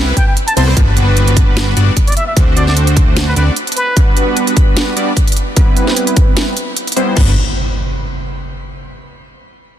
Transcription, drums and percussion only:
0.17 kick, closed hi-hat
0.37 closed hi-hat
0.48 closed hi-hat
0.57 closed hi-hat
0.68 cross-stick
0.77 kick, closed hi-hat
0.97 closed hi-hat
1.17 closed hi-hat
1.28 closed hi-hat
1.37 kick, closed hi-hat
1.57 snare, closed hi-hat
1.77 closed hi-hat
1.97 kick, closed hi-hat
2.08 closed hi-hat
2.12 closed hi-hat
2.17 closed hi-hat
2.37 kick, closed hi-hat
2.57 closed hi-hat
2.67 snare
2.77 closed hi-hat
2.87 closed hi-hat
2.97 kick, closed hi-hat
3.17 snare, closed hi-hat
3.36 closed hi-hat
3.56 closed hi-hat
3.67 closed hi-hat
3.72 closed hi-hat
3.77 closed hi-hat
3.97 kick, closed hi-hat
4.17 closed hi-hat
4.37 closed hi-hat
4.47 closed hi-hat
4.57 kick, closed hi-hat
4.77 snare, closed hi-hat
4.97 closed hi-hat
5.17 kick, closed hi-hat
5.28 closed hi-hat
5.32 closed hi-hat
5.37 closed hi-hat
5.57 kick, closed hi-hat
5.77 closed hi-hat
5.87 snare
5.96 closed hi-hat
6.07 closed hi-hat
6.17 kick, closed hi-hat
6.37 snare, closed hi-hat
6.57 closed hi-hat
6.77 closed hi-hat
6.87 closed hi-hat
6.92 closed hi-hat
6.97 closed hi-hat
7.17 kick, crash

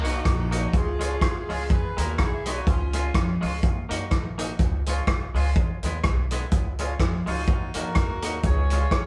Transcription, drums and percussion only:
0.04 closed hi-hat
0.25 kick, cross-stick, closed hi-hat
0.52 closed hi-hat
0.73 kick, closed hi-hat
1.01 closed hi-hat
1.21 kick, cross-stick, closed hi-hat
1.50 open hi-hat
1.70 kick, closed hi-hat
1.98 closed hi-hat
2.18 kick, cross-stick, closed hi-hat
2.46 closed hi-hat
2.67 kick, closed hi-hat
2.93 closed hi-hat
3.14 kick, cross-stick, closed hi-hat
3.42 open hi-hat
3.63 kick, closed hi-hat
3.91 closed hi-hat
4.11 kick, cross-stick, closed hi-hat
4.39 closed hi-hat
4.59 kick, closed hi-hat
4.86 closed hi-hat
5.07 kick, cross-stick, closed hi-hat
5.35 open hi-hat
5.56 kick, closed hi-hat
5.83 closed hi-hat
6.04 kick, cross-stick, closed hi-hat
6.31 closed hi-hat
6.51 kick, closed hi-hat
6.79 closed hi-hat
6.99 kick, cross-stick, closed hi-hat
7.27 open hi-hat
7.48 kick, closed hi-hat
7.74 closed hi-hat
7.95 kick, cross-stick, closed hi-hat
8.22 closed hi-hat
8.43 kick, closed hi-hat
8.70 closed hi-hat
8.91 kick, cross-stick, closed hi-hat

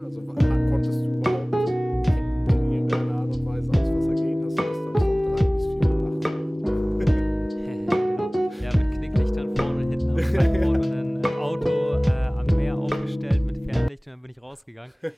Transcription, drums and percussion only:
0.40 kick, closed hi-hat
0.83 shaker
1.24 cross-stick, closed hi-hat
1.66 shaker
2.04 kick, closed hi-hat
2.49 kick, shaker
2.89 cross-stick, closed hi-hat
3.33 shaker
3.74 kick, closed hi-hat
4.17 shaker
4.57 cross-stick, closed hi-hat
4.97 kick, shaker
5.37 kick, closed hi-hat
5.83 kick, shaker
6.22 cross-stick, closed hi-hat
6.66 shaker
7.07 kick, closed hi-hat
7.50 shaker
7.90 cross-stick, closed hi-hat
8.33 shaker
8.71 kick, closed hi-hat
9.16 kick, shaker
9.56 cross-stick, closed hi-hat
9.99 shaker
10.40 kick, closed hi-hat
10.83 closed hi-hat, shaker
11.24 cross-stick, closed hi-hat
11.66 shaker
12.04 kick, closed hi-hat
12.49 kick, shaker
12.89 cross-stick, closed hi-hat
13.30 kick, shaker
13.73 closed hi-hat

